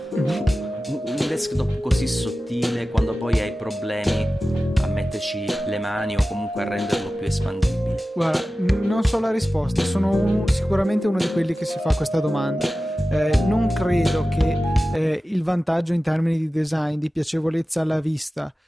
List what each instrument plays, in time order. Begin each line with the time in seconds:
Already playing: vibraphone C5
0.11 tine electric piano G3 D#4 F4 G4 A#4, shaker
0.16 tine electric piano G#3, vibraphone C5
0.27 vibraphone F5
0.36 vibraphone D#5
0.47 kick, closed hi-hat
0.84 closed hi-hat, shaker
1.06 snare
1.17 vibraphone G4, snare, closed hi-hat
1.23 vibraphone G#4
1.55 fretless electric bass G1, shaker
1.90 fretless electric bass A#1, tine electric piano A#3 D4 G4 G#4 C5, kick, closed hi-hat
1.94 tine electric piano D#4, vibraphone A#4
2.27 closed hi-hat, shaker
2.62 snare, closed hi-hat
2.97 tine electric piano A#3 D#4 G4 G#4 C5, kick, shaker
3.02 vibraphone A#4
3.23 vibraphone D#5
3.33 kick, closed hi-hat
3.70 closed hi-hat, shaker
4.02 fretless electric bass F#1, vibraphone D#5, closed hi-hat
4.07 vibraphone C#5, snare
4.41 fretless electric bass E1, tine electric piano G#3 D#4 F4 G4 C#5, shaker
4.76 fretless electric bass F1, vibraphone D#5, kick, closed hi-hat
5.13 closed hi-hat, shaker
5.48 vibraphone D#5, snare, closed hi-hat
5.83 shaker
6.19 vibraphone F5, kick, closed hi-hat
6.55 tine electric piano G#3 D#4 F4 G4 C5, shaker
6.77 snare
6.89 snare, closed hi-hat
6.94 vibraphone A#4
7.26 fretless electric bass G1, shaker
7.62 fretless electric bass A#1, vibraphone C5, kick, closed hi-hat
7.98 closed hi-hat, shaker
8.20 snare
8.33 vibraphone A#4, snare, closed hi-hat
8.69 tine electric piano A#3 D#4 G4 G#4 C5, kick, shaker
9.05 kick, closed hi-hat
9.41 fretless electric bass G1, closed hi-hat, shaker
9.62 fretless electric bass A#1
9.75 fretless electric bass F2, snare, closed hi-hat
9.79 vibraphone A#4
10.12 fretless electric bass A#1, tine electric piano G#3 D#4 F4 G4 C5, shaker
10.48 fretless electric bass F1, vibraphone C5, kick, closed hi-hat
10.84 tine electric piano G#3 D#4 F4 G4 C5, shaker
11.19 snare, closed hi-hat
11.55 vibraphone C5, shaker
11.70 vibraphone F5
11.79 vibraphone D#5
11.90 kick, closed hi-hat
12.27 tine electric piano G#3 D#4 F4 G4 C5, shaker
12.58 vibraphone F5, closed hi-hat
12.64 vibraphone D#5, snare
12.98 fretless electric bass G1, shaker
13.31 fretless electric bass A#1, tine electric piano A#3 D#4 G4 G#4 C5, vibraphone G5, kick, closed hi-hat
13.37 vibraphone F5
13.70 closed hi-hat, shaker
13.90 fretless electric bass G1
14.05 snare, closed hi-hat
14.40 tine electric piano A#3 D#4 F4 G#4 A#4, vibraphone F5, kick, shaker
14.64 vibraphone G#5
14.76 kick, closed hi-hat